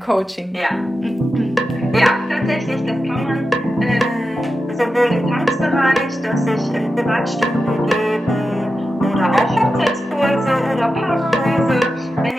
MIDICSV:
0, 0, Header, 1, 5, 480
1, 0, Start_track
1, 0, Key_signature, 0, "major"
1, 0, Tempo, 487805
1, 701, Time_signature, 4, 2, 24, 8
1, 12108, End_track
2, 0, Start_track
2, 0, Title_t, "Trumpet section"
2, 0, Program_c, 0, 61
2, 9102, Note_on_c, 0, 72, 89
2, 9281, Note_off_c, 0, 72, 0
2, 10190, Note_on_c, 0, 69, 94
2, 10352, Note_off_c, 0, 69, 0
2, 11021, Note_on_c, 0, 64, 92
2, 11501, Note_off_c, 0, 64, 0
2, 12108, End_track
3, 0, Start_track
3, 0, Title_t, "Clean electric guitar"
3, 0, Program_c, 1, 27
3, 690, Note_on_c, 1, 55, 78
3, 704, Note_on_c, 1, 59, 83
3, 715, Note_on_c, 1, 64, 89
3, 726, Note_on_c, 1, 67, 86
3, 1645, Note_off_c, 1, 55, 0
3, 1651, Note_off_c, 1, 59, 0
3, 1657, Note_on_c, 1, 55, 85
3, 1661, Note_off_c, 1, 67, 0
3, 1663, Note_on_c, 1, 59, 85
3, 1664, Note_off_c, 1, 64, 0
3, 1668, Note_on_c, 1, 64, 86
3, 1673, Note_on_c, 1, 67, 91
3, 2362, Note_off_c, 1, 67, 0
3, 2374, Note_on_c, 1, 67, 52
3, 2375, Note_off_c, 1, 64, 0
3, 2379, Note_off_c, 1, 55, 0
3, 2382, Note_off_c, 1, 59, 0
3, 2387, Note_on_c, 1, 64, 53
3, 2397, Note_on_c, 1, 59, 47
3, 2610, Note_on_c, 1, 52, 76
3, 2617, Note_off_c, 1, 67, 0
3, 2620, Note_off_c, 1, 59, 0
3, 2624, Note_off_c, 1, 64, 0
3, 2624, Note_on_c, 1, 60, 87
3, 2635, Note_on_c, 1, 64, 93
3, 2645, Note_on_c, 1, 69, 91
3, 3565, Note_off_c, 1, 52, 0
3, 3575, Note_off_c, 1, 64, 0
3, 3576, Note_on_c, 1, 52, 82
3, 3578, Note_off_c, 1, 60, 0
3, 3582, Note_on_c, 1, 60, 92
3, 3586, Note_on_c, 1, 64, 92
3, 3588, Note_off_c, 1, 69, 0
3, 3592, Note_on_c, 1, 69, 93
3, 4291, Note_off_c, 1, 69, 0
3, 4295, Note_on_c, 1, 69, 70
3, 4298, Note_off_c, 1, 52, 0
3, 4298, Note_off_c, 1, 64, 0
3, 4302, Note_on_c, 1, 62, 64
3, 4303, Note_off_c, 1, 60, 0
3, 4307, Note_on_c, 1, 60, 59
3, 4311, Note_on_c, 1, 53, 53
3, 5010, Note_off_c, 1, 53, 0
3, 5010, Note_off_c, 1, 60, 0
3, 5014, Note_on_c, 1, 53, 62
3, 5018, Note_off_c, 1, 69, 0
3, 5022, Note_on_c, 1, 60, 61
3, 5026, Note_off_c, 1, 62, 0
3, 5030, Note_on_c, 1, 62, 65
3, 5036, Note_on_c, 1, 69, 66
3, 5490, Note_off_c, 1, 60, 0
3, 5491, Note_off_c, 1, 53, 0
3, 5495, Note_on_c, 1, 53, 91
3, 5499, Note_off_c, 1, 69, 0
3, 5502, Note_on_c, 1, 60, 82
3, 5503, Note_off_c, 1, 62, 0
3, 5507, Note_on_c, 1, 62, 90
3, 5511, Note_on_c, 1, 69, 96
3, 6202, Note_off_c, 1, 69, 0
3, 6214, Note_on_c, 1, 69, 54
3, 6221, Note_off_c, 1, 60, 0
3, 6223, Note_off_c, 1, 62, 0
3, 6227, Note_on_c, 1, 62, 50
3, 6237, Note_on_c, 1, 60, 46
3, 6451, Note_off_c, 1, 53, 0
3, 6455, Note_off_c, 1, 62, 0
3, 6455, Note_on_c, 1, 53, 88
3, 6457, Note_off_c, 1, 69, 0
3, 6458, Note_off_c, 1, 60, 0
3, 6462, Note_on_c, 1, 58, 91
3, 6467, Note_on_c, 1, 62, 94
3, 6471, Note_on_c, 1, 67, 88
3, 6921, Note_off_c, 1, 53, 0
3, 6930, Note_off_c, 1, 58, 0
3, 6933, Note_on_c, 1, 53, 61
3, 6937, Note_off_c, 1, 62, 0
3, 6942, Note_on_c, 1, 58, 60
3, 6949, Note_on_c, 1, 62, 63
3, 6952, Note_off_c, 1, 67, 0
3, 6956, Note_on_c, 1, 67, 65
3, 7399, Note_off_c, 1, 53, 0
3, 7411, Note_on_c, 1, 53, 86
3, 7412, Note_off_c, 1, 58, 0
3, 7424, Note_on_c, 1, 58, 90
3, 7425, Note_off_c, 1, 62, 0
3, 7435, Note_on_c, 1, 62, 102
3, 7440, Note_off_c, 1, 67, 0
3, 7445, Note_on_c, 1, 67, 93
3, 8373, Note_off_c, 1, 53, 0
3, 8377, Note_on_c, 1, 55, 84
3, 8379, Note_off_c, 1, 58, 0
3, 8381, Note_off_c, 1, 67, 0
3, 8383, Note_on_c, 1, 59, 91
3, 8384, Note_off_c, 1, 62, 0
3, 8388, Note_on_c, 1, 64, 96
3, 8393, Note_on_c, 1, 67, 94
3, 8843, Note_off_c, 1, 55, 0
3, 8852, Note_off_c, 1, 59, 0
3, 8855, Note_on_c, 1, 55, 59
3, 8864, Note_on_c, 1, 59, 62
3, 8867, Note_off_c, 1, 64, 0
3, 8867, Note_off_c, 1, 67, 0
3, 8871, Note_on_c, 1, 64, 65
3, 8878, Note_on_c, 1, 67, 65
3, 9326, Note_off_c, 1, 55, 0
3, 9331, Note_off_c, 1, 59, 0
3, 9337, Note_on_c, 1, 55, 84
3, 9341, Note_off_c, 1, 67, 0
3, 9343, Note_on_c, 1, 59, 89
3, 9344, Note_off_c, 1, 64, 0
3, 9348, Note_on_c, 1, 64, 87
3, 9353, Note_on_c, 1, 67, 90
3, 10044, Note_off_c, 1, 67, 0
3, 10056, Note_off_c, 1, 64, 0
3, 10056, Note_on_c, 1, 67, 52
3, 10059, Note_off_c, 1, 55, 0
3, 10062, Note_off_c, 1, 59, 0
3, 10068, Note_on_c, 1, 64, 54
3, 10078, Note_on_c, 1, 59, 42
3, 10297, Note_off_c, 1, 64, 0
3, 10298, Note_off_c, 1, 67, 0
3, 10298, Note_on_c, 1, 52, 84
3, 10301, Note_off_c, 1, 59, 0
3, 10305, Note_on_c, 1, 60, 83
3, 10309, Note_on_c, 1, 64, 100
3, 10314, Note_on_c, 1, 69, 94
3, 10763, Note_off_c, 1, 52, 0
3, 10775, Note_on_c, 1, 52, 62
3, 10779, Note_off_c, 1, 64, 0
3, 10780, Note_off_c, 1, 60, 0
3, 10784, Note_on_c, 1, 60, 60
3, 10791, Note_on_c, 1, 64, 70
3, 10793, Note_off_c, 1, 69, 0
3, 10797, Note_on_c, 1, 69, 67
3, 11246, Note_off_c, 1, 52, 0
3, 11257, Note_on_c, 1, 52, 93
3, 11258, Note_off_c, 1, 64, 0
3, 11260, Note_off_c, 1, 60, 0
3, 11264, Note_on_c, 1, 60, 91
3, 11269, Note_on_c, 1, 64, 89
3, 11270, Note_off_c, 1, 69, 0
3, 11274, Note_on_c, 1, 69, 95
3, 11974, Note_off_c, 1, 69, 0
3, 11978, Note_on_c, 1, 69, 71
3, 11979, Note_off_c, 1, 52, 0
3, 11980, Note_off_c, 1, 64, 0
3, 11984, Note_on_c, 1, 62, 65
3, 11985, Note_off_c, 1, 60, 0
3, 11989, Note_on_c, 1, 60, 58
3, 11993, Note_on_c, 1, 53, 56
3, 12108, Note_off_c, 1, 53, 0
3, 12108, Note_off_c, 1, 60, 0
3, 12108, Note_off_c, 1, 62, 0
3, 12108, Note_off_c, 1, 69, 0
3, 12108, End_track
4, 0, Start_track
4, 0, Title_t, "Analog polysynth"
4, 0, Program_c, 2, 90
4, 1176, Note_on_c, 2, 48, 87
4, 1177, Note_on_c, 2, 52, 77
4, 1179, Note_on_c, 2, 55, 75
4, 1182, Note_on_c, 2, 59, 75
4, 1184, Note_on_c, 2, 62, 96
4, 1246, Note_off_c, 2, 48, 0
4, 1247, Note_off_c, 2, 52, 0
4, 1248, Note_off_c, 2, 55, 0
4, 1249, Note_off_c, 2, 59, 0
4, 1250, Note_off_c, 2, 62, 0
4, 1303, Note_on_c, 2, 48, 77
4, 1304, Note_on_c, 2, 52, 77
4, 1307, Note_on_c, 2, 55, 76
4, 1308, Note_on_c, 2, 59, 74
4, 1311, Note_on_c, 2, 62, 91
4, 1631, Note_off_c, 2, 48, 0
4, 1632, Note_off_c, 2, 52, 0
4, 1633, Note_off_c, 2, 55, 0
4, 1634, Note_off_c, 2, 59, 0
4, 1635, Note_off_c, 2, 62, 0
4, 1652, Note_on_c, 2, 48, 74
4, 1654, Note_on_c, 2, 52, 68
4, 1656, Note_on_c, 2, 55, 70
4, 1658, Note_on_c, 2, 59, 67
4, 1661, Note_on_c, 2, 62, 86
4, 1724, Note_off_c, 2, 48, 0
4, 1725, Note_off_c, 2, 52, 0
4, 1726, Note_off_c, 2, 55, 0
4, 1727, Note_off_c, 2, 59, 0
4, 1728, Note_off_c, 2, 62, 0
4, 1781, Note_on_c, 2, 48, 90
4, 1784, Note_on_c, 2, 52, 87
4, 1786, Note_on_c, 2, 55, 82
4, 1787, Note_on_c, 2, 59, 81
4, 1789, Note_on_c, 2, 62, 104
4, 1845, Note_off_c, 2, 48, 0
4, 1846, Note_off_c, 2, 52, 0
4, 1847, Note_off_c, 2, 55, 0
4, 1848, Note_off_c, 2, 59, 0
4, 1849, Note_off_c, 2, 62, 0
4, 1894, Note_on_c, 2, 48, 99
4, 1896, Note_on_c, 2, 52, 88
4, 1898, Note_on_c, 2, 55, 87
4, 1900, Note_on_c, 2, 59, 88
4, 1902, Note_on_c, 2, 62, 102
4, 2006, Note_off_c, 2, 48, 0
4, 2007, Note_off_c, 2, 52, 0
4, 2008, Note_off_c, 2, 55, 0
4, 2009, Note_off_c, 2, 59, 0
4, 2010, Note_off_c, 2, 62, 0
4, 2372, Note_on_c, 2, 48, 95
4, 2381, Note_on_c, 2, 55, 86
4, 2383, Note_on_c, 2, 57, 84
4, 2389, Note_on_c, 2, 64, 103
4, 3069, Note_off_c, 2, 48, 0
4, 3073, Note_off_c, 2, 55, 0
4, 3075, Note_off_c, 2, 57, 0
4, 3077, Note_off_c, 2, 64, 0
4, 3095, Note_on_c, 2, 48, 88
4, 3097, Note_on_c, 2, 53, 76
4, 3098, Note_on_c, 2, 55, 77
4, 3101, Note_on_c, 2, 57, 75
4, 3103, Note_on_c, 2, 64, 90
4, 3166, Note_off_c, 2, 48, 0
4, 3166, Note_off_c, 2, 53, 0
4, 3167, Note_off_c, 2, 55, 0
4, 3168, Note_off_c, 2, 57, 0
4, 3169, Note_off_c, 2, 64, 0
4, 3223, Note_on_c, 2, 48, 78
4, 3227, Note_on_c, 2, 55, 74
4, 3228, Note_on_c, 2, 57, 74
4, 3231, Note_on_c, 2, 64, 89
4, 3551, Note_off_c, 2, 48, 0
4, 3553, Note_off_c, 2, 55, 0
4, 3554, Note_off_c, 2, 57, 0
4, 3555, Note_off_c, 2, 64, 0
4, 3576, Note_on_c, 2, 48, 79
4, 3577, Note_on_c, 2, 53, 67
4, 3579, Note_on_c, 2, 55, 71
4, 3582, Note_on_c, 2, 57, 74
4, 3584, Note_on_c, 2, 64, 83
4, 3646, Note_off_c, 2, 48, 0
4, 3647, Note_off_c, 2, 53, 0
4, 3648, Note_off_c, 2, 55, 0
4, 3649, Note_off_c, 2, 57, 0
4, 3650, Note_off_c, 2, 64, 0
4, 3704, Note_on_c, 2, 48, 94
4, 3705, Note_on_c, 2, 53, 85
4, 3708, Note_on_c, 2, 55, 87
4, 3710, Note_on_c, 2, 57, 86
4, 3712, Note_on_c, 2, 64, 102
4, 3766, Note_off_c, 2, 48, 0
4, 3767, Note_off_c, 2, 53, 0
4, 3768, Note_off_c, 2, 55, 0
4, 3769, Note_off_c, 2, 57, 0
4, 3770, Note_off_c, 2, 64, 0
4, 3817, Note_on_c, 2, 48, 97
4, 3818, Note_on_c, 2, 53, 91
4, 3820, Note_on_c, 2, 55, 89
4, 3822, Note_on_c, 2, 57, 86
4, 3824, Note_on_c, 2, 64, 106
4, 3927, Note_off_c, 2, 48, 0
4, 3928, Note_off_c, 2, 53, 0
4, 3929, Note_off_c, 2, 55, 0
4, 3930, Note_off_c, 2, 57, 0
4, 3931, Note_off_c, 2, 64, 0
4, 4293, Note_on_c, 2, 50, 92
4, 4296, Note_on_c, 2, 53, 82
4, 4299, Note_on_c, 2, 57, 84
4, 4304, Note_on_c, 2, 60, 86
4, 4307, Note_on_c, 2, 64, 104
4, 4989, Note_off_c, 2, 50, 0
4, 4991, Note_off_c, 2, 53, 0
4, 4993, Note_off_c, 2, 57, 0
4, 4995, Note_off_c, 2, 60, 0
4, 4997, Note_off_c, 2, 64, 0
4, 5015, Note_on_c, 2, 50, 85
4, 5018, Note_on_c, 2, 53, 78
4, 5020, Note_on_c, 2, 57, 83
4, 5022, Note_on_c, 2, 60, 76
4, 5023, Note_on_c, 2, 64, 96
4, 5086, Note_off_c, 2, 50, 0
4, 5087, Note_off_c, 2, 53, 0
4, 5088, Note_off_c, 2, 57, 0
4, 5089, Note_off_c, 2, 60, 0
4, 5090, Note_off_c, 2, 64, 0
4, 5143, Note_on_c, 2, 50, 80
4, 5145, Note_on_c, 2, 53, 71
4, 5147, Note_on_c, 2, 57, 78
4, 5149, Note_on_c, 2, 60, 72
4, 5151, Note_on_c, 2, 64, 86
4, 5471, Note_off_c, 2, 50, 0
4, 5472, Note_off_c, 2, 53, 0
4, 5473, Note_off_c, 2, 57, 0
4, 5474, Note_off_c, 2, 60, 0
4, 5475, Note_off_c, 2, 64, 0
4, 5498, Note_on_c, 2, 50, 75
4, 5500, Note_on_c, 2, 53, 74
4, 5502, Note_on_c, 2, 57, 74
4, 5504, Note_on_c, 2, 60, 71
4, 5506, Note_on_c, 2, 64, 85
4, 5567, Note_off_c, 2, 50, 0
4, 5568, Note_off_c, 2, 53, 0
4, 5569, Note_off_c, 2, 57, 0
4, 5570, Note_off_c, 2, 60, 0
4, 5571, Note_off_c, 2, 64, 0
4, 5626, Note_on_c, 2, 50, 96
4, 5628, Note_on_c, 2, 53, 87
4, 5630, Note_on_c, 2, 57, 89
4, 5632, Note_on_c, 2, 60, 83
4, 5634, Note_on_c, 2, 64, 104
4, 5687, Note_off_c, 2, 50, 0
4, 5688, Note_off_c, 2, 53, 0
4, 5689, Note_off_c, 2, 57, 0
4, 5690, Note_off_c, 2, 60, 0
4, 5691, Note_off_c, 2, 64, 0
4, 5738, Note_on_c, 2, 50, 100
4, 5740, Note_on_c, 2, 53, 91
4, 5742, Note_on_c, 2, 57, 90
4, 5744, Note_on_c, 2, 60, 88
4, 5747, Note_on_c, 2, 64, 109
4, 5848, Note_off_c, 2, 50, 0
4, 5849, Note_off_c, 2, 53, 0
4, 5850, Note_off_c, 2, 57, 0
4, 5851, Note_off_c, 2, 60, 0
4, 5852, Note_off_c, 2, 64, 0
4, 6215, Note_on_c, 2, 50, 89
4, 6217, Note_on_c, 2, 55, 81
4, 6223, Note_on_c, 2, 58, 87
4, 6226, Note_on_c, 2, 60, 87
4, 6230, Note_on_c, 2, 65, 104
4, 6911, Note_off_c, 2, 50, 0
4, 6912, Note_off_c, 2, 55, 0
4, 6915, Note_off_c, 2, 58, 0
4, 6916, Note_off_c, 2, 60, 0
4, 6918, Note_off_c, 2, 65, 0
4, 6936, Note_on_c, 2, 50, 87
4, 6938, Note_on_c, 2, 55, 77
4, 6939, Note_on_c, 2, 58, 78
4, 6942, Note_on_c, 2, 60, 77
4, 6944, Note_on_c, 2, 65, 96
4, 7006, Note_off_c, 2, 50, 0
4, 7007, Note_off_c, 2, 55, 0
4, 7008, Note_off_c, 2, 58, 0
4, 7009, Note_off_c, 2, 60, 0
4, 7010, Note_off_c, 2, 65, 0
4, 7063, Note_on_c, 2, 50, 83
4, 7066, Note_on_c, 2, 55, 72
4, 7067, Note_on_c, 2, 58, 75
4, 7069, Note_on_c, 2, 60, 76
4, 7071, Note_on_c, 2, 65, 89
4, 7391, Note_off_c, 2, 50, 0
4, 7393, Note_off_c, 2, 55, 0
4, 7393, Note_off_c, 2, 58, 0
4, 7394, Note_off_c, 2, 60, 0
4, 7395, Note_off_c, 2, 65, 0
4, 7418, Note_on_c, 2, 50, 78
4, 7420, Note_on_c, 2, 55, 70
4, 7421, Note_on_c, 2, 58, 68
4, 7423, Note_on_c, 2, 60, 73
4, 7425, Note_on_c, 2, 65, 80
4, 7487, Note_off_c, 2, 50, 0
4, 7488, Note_off_c, 2, 55, 0
4, 7489, Note_off_c, 2, 58, 0
4, 7490, Note_off_c, 2, 60, 0
4, 7491, Note_off_c, 2, 65, 0
4, 7544, Note_on_c, 2, 50, 96
4, 7547, Note_on_c, 2, 55, 81
4, 7548, Note_on_c, 2, 58, 87
4, 7551, Note_on_c, 2, 60, 87
4, 7552, Note_on_c, 2, 65, 101
4, 7606, Note_off_c, 2, 50, 0
4, 7608, Note_off_c, 2, 55, 0
4, 7608, Note_off_c, 2, 58, 0
4, 7609, Note_off_c, 2, 60, 0
4, 7610, Note_off_c, 2, 65, 0
4, 7658, Note_on_c, 2, 50, 91
4, 7659, Note_on_c, 2, 55, 91
4, 7662, Note_on_c, 2, 58, 84
4, 7663, Note_on_c, 2, 60, 84
4, 7665, Note_on_c, 2, 65, 105
4, 7768, Note_off_c, 2, 50, 0
4, 7768, Note_off_c, 2, 55, 0
4, 7770, Note_off_c, 2, 58, 0
4, 7770, Note_off_c, 2, 60, 0
4, 7771, Note_off_c, 2, 65, 0
4, 8132, Note_on_c, 2, 48, 91
4, 8137, Note_on_c, 2, 52, 80
4, 8141, Note_on_c, 2, 55, 82
4, 8144, Note_on_c, 2, 59, 83
4, 8149, Note_on_c, 2, 62, 99
4, 8829, Note_off_c, 2, 48, 0
4, 8831, Note_off_c, 2, 52, 0
4, 8833, Note_off_c, 2, 55, 0
4, 8835, Note_off_c, 2, 59, 0
4, 8837, Note_off_c, 2, 62, 0
4, 8857, Note_on_c, 2, 48, 86
4, 8859, Note_on_c, 2, 52, 81
4, 8860, Note_on_c, 2, 55, 79
4, 8863, Note_on_c, 2, 59, 77
4, 8864, Note_on_c, 2, 62, 95
4, 8926, Note_off_c, 2, 48, 0
4, 8928, Note_off_c, 2, 52, 0
4, 8928, Note_off_c, 2, 55, 0
4, 8930, Note_off_c, 2, 59, 0
4, 8930, Note_off_c, 2, 62, 0
4, 8985, Note_on_c, 2, 48, 82
4, 8986, Note_on_c, 2, 52, 74
4, 8989, Note_on_c, 2, 55, 72
4, 8990, Note_on_c, 2, 59, 79
4, 8993, Note_on_c, 2, 62, 88
4, 9312, Note_off_c, 2, 48, 0
4, 9312, Note_off_c, 2, 52, 0
4, 9314, Note_off_c, 2, 55, 0
4, 9315, Note_off_c, 2, 59, 0
4, 9316, Note_off_c, 2, 62, 0
4, 9337, Note_on_c, 2, 48, 77
4, 9340, Note_on_c, 2, 52, 69
4, 9341, Note_on_c, 2, 55, 70
4, 9343, Note_on_c, 2, 59, 71
4, 9346, Note_on_c, 2, 62, 87
4, 9407, Note_off_c, 2, 48, 0
4, 9408, Note_off_c, 2, 52, 0
4, 9409, Note_off_c, 2, 55, 0
4, 9410, Note_off_c, 2, 59, 0
4, 9411, Note_off_c, 2, 62, 0
4, 9464, Note_on_c, 2, 48, 94
4, 9465, Note_on_c, 2, 52, 85
4, 9467, Note_on_c, 2, 55, 89
4, 9469, Note_on_c, 2, 59, 84
4, 9471, Note_on_c, 2, 62, 100
4, 9526, Note_off_c, 2, 48, 0
4, 9526, Note_off_c, 2, 52, 0
4, 9528, Note_off_c, 2, 55, 0
4, 9529, Note_off_c, 2, 59, 0
4, 9530, Note_off_c, 2, 62, 0
4, 9578, Note_on_c, 2, 48, 99
4, 9579, Note_on_c, 2, 52, 89
4, 9582, Note_on_c, 2, 55, 88
4, 9583, Note_on_c, 2, 59, 85
4, 9584, Note_on_c, 2, 62, 109
4, 9688, Note_off_c, 2, 48, 0
4, 9688, Note_off_c, 2, 52, 0
4, 9690, Note_off_c, 2, 55, 0
4, 9690, Note_off_c, 2, 59, 0
4, 9691, Note_off_c, 2, 62, 0
4, 10052, Note_on_c, 2, 48, 92
4, 10060, Note_on_c, 2, 55, 84
4, 10064, Note_on_c, 2, 57, 85
4, 10068, Note_on_c, 2, 64, 95
4, 10749, Note_off_c, 2, 48, 0
4, 10753, Note_off_c, 2, 55, 0
4, 10755, Note_off_c, 2, 57, 0
4, 10757, Note_off_c, 2, 64, 0
4, 10777, Note_on_c, 2, 48, 88
4, 10778, Note_on_c, 2, 53, 77
4, 10780, Note_on_c, 2, 55, 76
4, 10783, Note_on_c, 2, 57, 79
4, 10784, Note_on_c, 2, 64, 93
4, 10847, Note_off_c, 2, 48, 0
4, 10847, Note_off_c, 2, 53, 0
4, 10848, Note_off_c, 2, 55, 0
4, 10849, Note_off_c, 2, 57, 0
4, 10850, Note_off_c, 2, 64, 0
4, 10905, Note_on_c, 2, 48, 81
4, 10908, Note_on_c, 2, 55, 74
4, 10910, Note_on_c, 2, 57, 76
4, 10912, Note_on_c, 2, 64, 91
4, 11232, Note_off_c, 2, 48, 0
4, 11234, Note_off_c, 2, 55, 0
4, 11235, Note_off_c, 2, 57, 0
4, 11236, Note_off_c, 2, 64, 0
4, 11258, Note_on_c, 2, 48, 77
4, 11260, Note_on_c, 2, 53, 70
4, 11263, Note_on_c, 2, 55, 70
4, 11264, Note_on_c, 2, 57, 71
4, 11267, Note_on_c, 2, 64, 85
4, 11327, Note_off_c, 2, 48, 0
4, 11328, Note_off_c, 2, 53, 0
4, 11330, Note_off_c, 2, 55, 0
4, 11330, Note_off_c, 2, 57, 0
4, 11331, Note_off_c, 2, 64, 0
4, 11384, Note_on_c, 2, 48, 92
4, 11387, Note_on_c, 2, 53, 92
4, 11390, Note_on_c, 2, 55, 90
4, 11392, Note_on_c, 2, 57, 83
4, 11393, Note_on_c, 2, 64, 107
4, 11446, Note_off_c, 2, 48, 0
4, 11448, Note_off_c, 2, 53, 0
4, 11449, Note_off_c, 2, 55, 0
4, 11450, Note_off_c, 2, 57, 0
4, 11451, Note_off_c, 2, 64, 0
4, 11497, Note_on_c, 2, 48, 103
4, 11498, Note_on_c, 2, 53, 89
4, 11500, Note_on_c, 2, 55, 91
4, 11502, Note_on_c, 2, 57, 90
4, 11505, Note_on_c, 2, 64, 111
4, 11607, Note_off_c, 2, 48, 0
4, 11608, Note_off_c, 2, 53, 0
4, 11609, Note_off_c, 2, 55, 0
4, 11610, Note_off_c, 2, 57, 0
4, 11611, Note_off_c, 2, 64, 0
4, 11971, Note_on_c, 2, 50, 93
4, 11974, Note_on_c, 2, 53, 86
4, 11979, Note_on_c, 2, 57, 83
4, 11983, Note_on_c, 2, 60, 87
4, 11987, Note_on_c, 2, 64, 100
4, 12108, Note_off_c, 2, 50, 0
4, 12108, Note_off_c, 2, 53, 0
4, 12108, Note_off_c, 2, 57, 0
4, 12108, Note_off_c, 2, 60, 0
4, 12108, Note_off_c, 2, 64, 0
4, 12108, End_track
5, 0, Start_track
5, 0, Title_t, "Drums"
5, 1548, Note_on_c, 9, 37, 57
5, 1646, Note_off_c, 9, 37, 0
5, 2027, Note_on_c, 9, 37, 77
5, 2126, Note_off_c, 9, 37, 0
5, 3466, Note_on_c, 9, 37, 58
5, 3565, Note_off_c, 9, 37, 0
5, 3946, Note_on_c, 9, 37, 72
5, 4045, Note_off_c, 9, 37, 0
5, 5387, Note_on_c, 9, 37, 62
5, 5486, Note_off_c, 9, 37, 0
5, 5867, Note_on_c, 9, 37, 78
5, 5965, Note_off_c, 9, 37, 0
5, 7306, Note_on_c, 9, 37, 63
5, 7405, Note_off_c, 9, 37, 0
5, 7786, Note_on_c, 9, 37, 80
5, 7885, Note_off_c, 9, 37, 0
5, 9228, Note_on_c, 9, 37, 64
5, 9327, Note_off_c, 9, 37, 0
5, 9709, Note_on_c, 9, 37, 83
5, 9807, Note_off_c, 9, 37, 0
5, 11149, Note_on_c, 9, 37, 66
5, 11247, Note_off_c, 9, 37, 0
5, 11629, Note_on_c, 9, 37, 82
5, 11727, Note_off_c, 9, 37, 0
5, 12108, End_track
0, 0, End_of_file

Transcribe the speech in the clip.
Coaching? Ja. ja, tatsächlich, das kann man ähm, sowohl im Tanzbereich, dass ich in Privatstunden gebe oder auch Hochzeitskurse oder Paarkurse. Wenn